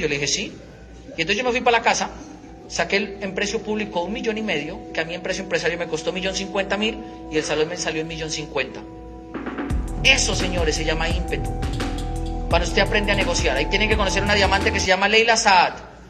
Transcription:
Already playing: E4 B4 F#5 G5
4.09 B5
9.35 snare
9.47 snare
9.59 snare
9.70 E1 E4 B4 F#5 G5, kick, closed hi-hat
9.88 closed hi-hat
9.98 mid tom
10.05 E1, closed hi-hat
10.23 closed hi-hat
10.33 mid tom, tambourine
10.40 snare, closed hi-hat
10.58 kick, snare, closed hi-hat, mid tom
10.76 closed hi-hat
11.10 kick, closed hi-hat
11.28 E1, closed hi-hat
11.38 mid tom
11.45 closed hi-hat
11.63 kick, snare, closed hi-hat
11.73 mid tom, tambourine
11.81 snare, closed hi-hat
11.98 closed hi-hat, tambourine
12.16 closed hi-hat
12.26 tambourine
12.33 E1
12.51 E1 A5, kick, closed hi-hat
12.68 closed hi-hat
12.78 mid tom
12.82 closed hi-hat, mid tom
12.86 E1, mid tom
12.91 mid tom
13.04 closed hi-hat
13.14 mid tom, tambourine
13.21 snare, closed hi-hat
13.39 kick, snare, closed hi-hat, mid tom
13.56 closed hi-hat
13.91 E1, kick, closed hi-hat
14.09 closed hi-hat
14.19 mid tom
14.21 mid tom
14.24 E2, closed hi-hat, mid tom
14.44 kick, snare, closed hi-hat
14.54 tambourine
14.61 snare, closed hi-hat
14.79 closed hi-hat, tambourine

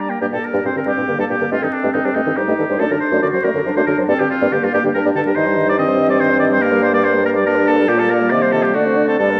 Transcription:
Already playing: G3
0.00 D4 D5 A#5
0.09 A#3 A#4 G5
0.21 G2 G3 A#3 G4 D5
0.32 G2 A#2 G4 A4
0.44 A#4
0.54 G2 G3 D5
0.64 G2 A#2 C4 G4 C5
0.75 G2 D3 A#4
0.86 G2 G3 G4 D5
0.97 G2 A#2 G4
1.08 G2 D3 A#3 A#4
1.19 G2 G3 A4 D5
1.30 G2 A#2 G4
1.40 G2 D3 A#4
1.51 G2 A3 C4 F4 D#5
1.61 G2 D#3 D#4 A4
1.73 D4
1.83 G2 A3 D#5
1.93 G2 D#3 D#4 A4
2.05 G2 G3 D4 C5
2.15 G2 A3 D#4 D#5
2.26 G2 D#3 A4
2.36 G2 G3 D#4 G4 C5
2.48 G2 A3 D#5
2.59 G2 D#3 A4
2.69 G2 G3 C5
2.79 F#2 A3 D4 A4 D5
2.90 F#2 D3 A4 A#4
3.00 C5
3.12 F#2 A3 D5
3.22 F#2 D3 F#4 A4 D5
3.33 F#2 F#3 C5
3.44 F#2 A3 A#4 D5
3.54 F#2 D3 A4
3.65 F#2 F#3 D4 C5
3.76 F#2 A3 C5 D5
3.87 F#2 D3 A4 A#4
3.98 F#2 F#3 C5
4.08 G2 A#3 C4 A4 D5
4.19 G2 D3 G4
4.30 F4
4.41 G2 A#3 D5
4.52 G2 D3 A#3 G4
4.62 G2 G3 F4 A#4
4.72 G2 A#3 G4 D5
4.83 G2 D3 G4
4.94 G2 G3 D4 A#4
5.04 G2 A#3 D5
5.14 G2 D3 G4 A4
5.25 G2 G3 A#4
5.35 G2 D#3 D#4 C5 D#5
5.46 G3 C5
5.56 D#3 D#5
5.67 G3 C5 D5
5.78 D#3 C4 D#5
5.88 G3 C5
5.99 D#3 D#5
6.10 G3 C5 D5
6.20 D#3 C5 D#5
6.30 G3 C5
6.40 D#3 D5 D#5
6.51 G3 C5
6.61 A#3 A#4 D5
6.72 G3 A#4
6.82 A#3 C5 D5
6.93 G3 A#4 D5
7.03 A#3 C5 D5
7.14 G3 A#4
7.24 A#3 A#4 D5
7.34 G3 A#4 D5
7.45 A#3 D4 A#4 D5
7.55 G3 A#4
7.66 A#3 A4 D5
7.77 G3 A#4
7.87 A#2 A#3 G4 D5
7.98 G3 A4 A#4
8.10 A#3 A#4 D5
8.20 G3 A#4
8.30 C3 D#3 D5 D#5
8.42 G3 C5
8.52 D#3 A4 D#5
8.63 G3 G4 C5
8.74 D3 A3 D4 F#4 D5
8.85 C4 C5
8.96 D4 D5
9.07 C4 A4 C5
9.19 G2 G3 A4 D5
9.30 A#3 A#4

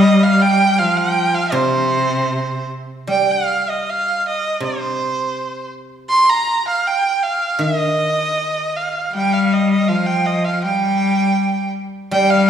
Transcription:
Already playing: G3 D#5
0.23 F5
0.42 G5
0.79 F3 F5
0.97 G5
1.35 F5
1.52 C3 C5
3.07 G3 G5
3.31 F5
3.70 D#5
3.90 F5
4.28 D#5
4.60 C3 C5
6.09 C6
6.29 A#5
6.67 F5
6.87 G5
7.23 F5
7.59 D#3 D#5
8.76 F5
9.13 G3 G5
9.33 F5
9.53 D#5
9.71 D#5
9.88 F3 F5
10.06 G5
10.26 D#5
10.44 F5
10.63 G3 G5
12.11 G3 G5
12.30 F5

